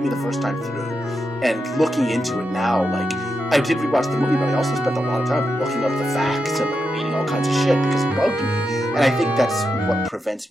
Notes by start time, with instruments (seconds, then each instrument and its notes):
Already playing: pipe organ C#3 F#4, cello C#3, violin C#4
0.05 pipe organ G#4, oboe B4
0.19 pipe organ F#4, oboe A#4
0.34 pipe organ C#4, oboe C#5
0.47 pipe organ A#4
0.61 cello A#2, pipe organ A#2 C#5, violin E4, oboe B4
0.75 pipe organ A#4
0.89 oboe A#4, pipe organ C#5
1.03 pipe organ F#4, oboe G#4
1.17 pipe organ G#4, oboe A#4
1.31 pipe organ F#4
1.45 pipe organ B2, cello B2, violin D#4, oboe F#4
1.58 pipe organ D#4
1.72 pipe organ E4, oboe G#4
1.86 pipe organ D#4
2.00 pipe organ B3, oboe A#4
2.13 pipe organ F#4, oboe B4
2.28 pipe organ F#2 B4, cello F#2, violin F#4, oboe D#5
2.42 pipe organ F#4
2.55 pipe organ B4, oboe C#5
2.69 pipe organ D#4, oboe D#5
2.82 pipe organ E4, oboe F#5
2.98 pipe organ D#4
3.11 cello A#2, pipe organ A#2
3.25 pipe organ E4
3.39 pipe organ F#4, oboe E5
3.53 pipe organ E4, oboe D#5
3.66 pipe organ C#4, oboe C#5
3.81 pipe organ F#4
3.94 cello C#3, pipe organ C#3 C#5, violin F#4, oboe D#5
4.08 pipe organ F#4, oboe E5
4.20 pipe organ C#5, oboe F#5
4.35 pipe organ E4, oboe G#5
4.48 pipe organ F#4, oboe F#5
4.63 pipe organ E4, oboe E5
4.76 cello B2, pipe organ B2, oboe F#5
4.92 pipe organ D#4
5.04 pipe organ E4, oboe D#5
5.20 pipe organ D#4
5.33 pipe organ B3, oboe E5
5.47 pipe organ F#4, oboe F#5
5.60 pipe organ C#3 B4, cello C#3, violin G#4, oboe E5
5.75 pipe organ F#4
5.87 pipe organ B4, oboe D#5
6.02 pipe organ D#4, oboe F#5
6.16 pipe organ E4, oboe E5
6.31 pipe organ D#4
6.43 pipe organ D#3, cello D#3, oboe D#5
6.58 pipe organ D#4
6.72 pipe organ E4, oboe C#5
6.86 pipe organ D#4, oboe B4
6.99 pipe organ B3, oboe D#5
7.14 pipe organ F#4
7.27 cello C#3, pipe organ C#3 B4, violin F#4, oboe C#5
7.41 pipe organ F#4
7.55 oboe B4, pipe organ B4
7.69 pipe organ D#4, oboe A#4
7.83 pipe organ E4, oboe B4
7.97 pipe organ D#4
8.11 cello G2, pipe organ G2, oboe G4, violin A#4
8.25 pipe organ A#4
8.38 cello G#2, pipe organ G#2 B4, oboe G#4
8.53 pipe organ A#4
8.66 cello A#2, pipe organ A#2 D#4, oboe A#4
8.81 pipe organ A#4, oboe B4
8.94 cello B2, pipe organ B2 D#5, violin G4, oboe D#5
9.08 pipe organ A#4
9.22 cello A#2, pipe organ A#2 D#5, oboe C#5
9.36 pipe organ A#4
9.49 cello G#2, pipe organ G#2 B4, oboe D#5
9.64 pipe organ A#4, oboe E5
9.77 pipe organ F#2, cello F#2, violin D#4, oboe F#5
9.91 pipe organ A#4
10.05 pipe organ E2 B4